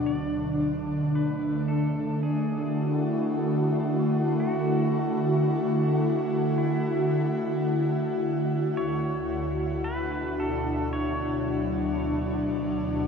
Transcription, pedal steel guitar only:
X:1
M:4/4
L:1/8
Q:1/4=55
K:Dlyd
V:1 name="Pedal steel guitar"
d2 B A G4 | F4 E3 z | c2 B A c4 |]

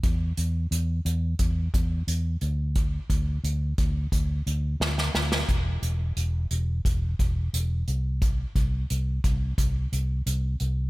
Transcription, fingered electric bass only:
X:1
M:4/4
L:1/8
Q:1/4=88
K:Dmix
V:1 name="Fingered electric bass" clef=bass
E,, E,, E,, E,, E,, E,, E,, D,,- | D,, D,, D,, D,, D,, D,, D,, D,, | E,,, E,,, E,,, E,,, E,,, E,,, E,,, C,,- | C,, C,, C,, C,, C,, C,, C,, C,, |]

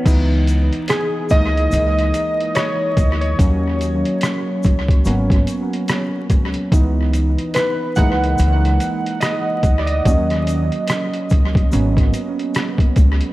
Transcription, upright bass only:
X:1
M:4/4
L:1/16
Q:"Swing 16ths" 1/4=72
K:C#dor
V:1 name="Upright bass" clef=bass
C,,3 z3 C,,2 C,,2 z4 =D,,2 | D,,3 z3 C,,2 G,,,2 z4 C,, z | C,,3 z3 C,,2 C,,2 z4 =D,,2 | D,,3 z3 C,,2 G,,,2 z4 C,, z |]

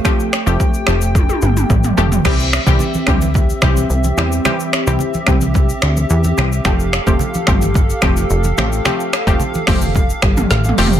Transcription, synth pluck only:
X:1
M:4/4
L:1/16
Q:1/4=109
K:C
V:1 name="Synth pluck"
[F,A,CG]2 z [F,A,CG]3 [F,A,CG]2 z6 [F,A,CG]2 | [E,G,CG]2 z [E,G,CG]3 [E,G,CG]2 z2 [E,G,CG]2 z2 [E,G,CG]2 | [E,G,CG]2 z [E,G,CG]3 [E,G,CG]2 z6 [E,G,CG]2 | [F,A,CG]2 z [F,A,CG]3 [F,A,CG]2 z2 [F,A,CG]2 z2 [F,A,CG]2 |
[F,A,CG]2 z [F,A,CG]3 [F,A,CG]2 z6 [F,A,CG]2 |]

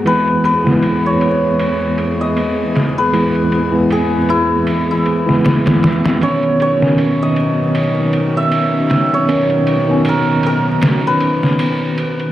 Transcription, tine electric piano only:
X:1
M:4/4
L:1/16
Q:"Swing 16ths" 1/4=78
K:Elyd
V:1 name="Tine electric piano" clef=bass
[E,G,B,]3 [E,G,B,]12- [E,G,B,] | [E,G,B,]3 [E,G,B,]8 [E,G,B,]4- [E,G,B,] | [D,B,C]3 [D,B,C]12- [D,B,C] | [D,B,C]3 [D,B,C]12- [D,B,C] |]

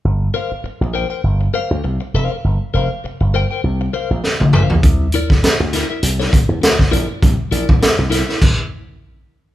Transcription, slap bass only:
X:1
M:4/4
L:1/16
Q:"Swing 16ths" 1/4=100
K:Gdor
V:1 name="Slap bass" clef=bass
G,,,2 z3 B,,,2 z G,,,2 z D,, C,, z F,,, z | G,,, z F,,, z2 G,,,2 z C,,2 z B,,, z B,,, A,,, B,,, | C,,2 z3 D,,2 z C,,2 z E,, D,, z B,,, z | C,, z B,,, z2 C,,2 z8 z |]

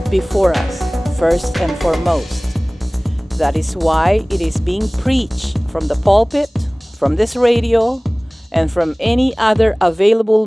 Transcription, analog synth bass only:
X:1
M:4/4
L:1/16
Q:1/4=120
K:Bm
V:1 name="Analog synth bass" clef=bass
z B,,, B,,, B,,, z B,,, B,,, B,,, z B,,, F,,, B,,, z B,,, F,,, B,,, | z B,,, B,,, B,,, z B,,, B,,, B,,, z B,,, B,,, C,, z B,,, B,,, B,,, | z B,,, B,,, B,,, z B,,, B,,, B,,, z B,,, B,,, C,, z B,,, B,,, B,,, | z16 |
z16 |]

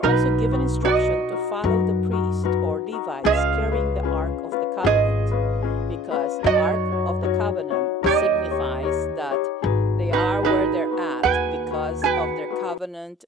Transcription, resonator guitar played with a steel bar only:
X:1
M:4/4
L:1/8
Q:"Swing" 1/4=75
K:Blyd
V:1 name="Resonator guitar played with a steel bar"
[DB]2 [Fd]4 z2 | [Ge]4 [Gd]4 | [Fc]4 [=Gd]3 z | [K:G#phr] z [DB] [DB]2 [Bg]2 [Bf]2 |]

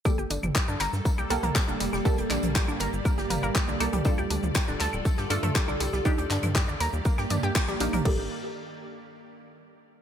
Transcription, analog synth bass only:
X:1
M:4/4
L:1/16
Q:1/4=120
K:Gm
V:1 name="Analog synth bass" clef=bass
z G,,, G,,, G,,, z G,, G,,, G,, z C,, C,, C,, z F,,, F,,, F,,, | z F,,, B,,, B,,,2 G,,, G,,, G,,, z G,,, G,,, G,,, z C,, C,, C,, | z D,, D,, D,, z D,,, D,, D,,, z G,, G,, G,, z C,, C,, C,, | z E,, G,, G,,2 E,, E,, E,, z G,, G,, G,, z B,,, B,,, B,,, |
G,,,2 z12 z2 |]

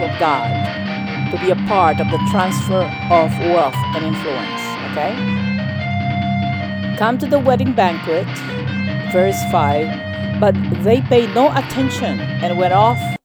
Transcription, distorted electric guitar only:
X:1
M:4/4
L:1/16
Q:1/4=145
K:Cm
V:1 name="Distorted electric guitar" clef=bass
[C,,G,,] [C,,G,,] [G,,D,] z [C,,G,,] [C,,G,,] [D,,=A,,] [C,,G,,] [C,,G,,] [C,,G,,] [E,,B,,] [C,,G,,] [C,,G,,] [C,,G,,] [C,,G,,] [C,,G,,] | [C,,G,,] [C,,G,,] [C,,G,,] [C,,G,,] [C,,G,,] [C,,G,,] [C,,G,,] [D,,=A,,] [C,,G,,] [C,,G,,] [C,,G,,] [C,,G,,] [C,,G,,] [C,,G,,] [F,,C,] [C,,G,,] | [C,,G,,] [C,,G,,] [G,,D,] z [C,,G,,] [C,,G,,] [D,,=A,,] [C,,G,,] [E,,B,,E,]2 [_A,,E,] [B,,F,B,]3 [C,,G,,C,]2 | [C,,G,,C,]2 [C,,G,,] [C,,G,,] [C,,G,,]2 [C,,G,,] [C,,G,,] [C,,G,,]2 [C,,G,,] [C,,G,,] [C,,G,,]2 [C,,G,,] [C,,G,,] |
[C,,G,,]2 [C,,G,,] [C,,G,,] [C,,G,,]2 [C,,G,,] [C,,G,,] [C,,G,,]2 [C,,G,,] [C,,G,,] [F,,C,F,]2 [B,,F,B,] [B,,F,] | [C,,G,,C,]2 [C,,G,,] [C,,G,,] [C,,G,,]2 [C,,G,,] [C,,G,,] [C,,G,,]2 [C,,G,,] [C,,G,,] [C,,G,,]2 [C,,G,,] [C,,G,,] | [C,,G,,]2 [C,,G,,] [C,,G,,] [C,,G,,]2 [C,,G,,] [C,,G,,] [C,,G,,]2 [C,,G,,] [C,,G,,] [E,,B,,E,]2 [F,,C,F,] [F,,C,] | [C,,G,,C,]2 [C,,G,,] [C,,G,,] [C,,G,,]2 [C,,G,,] [C,,G,,] [C,,G,,]2 [C,,G,,] [C,,G,,] [C,,G,,]2 [C,,G,,] [C,,G,,] |]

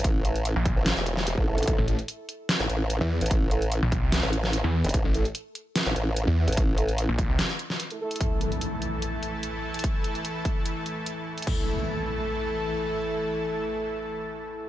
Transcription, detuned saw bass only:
X:1
M:4/4
L:1/16
Q:"Swing 16ths" 1/4=147
K:Cmix
V:1 name="Detuned saw bass" clef=bass
z4 z B,,,2 z8 z | z A,,,2 z8 z2 E,,2 z | z4 z B,,,2 C,,2 z4 E,,2 z | z A,,,2 z8 z2 E,,2 z |
z4 z B,,,2 C,, z8 | z16 | z16 | z16 |
z16 |]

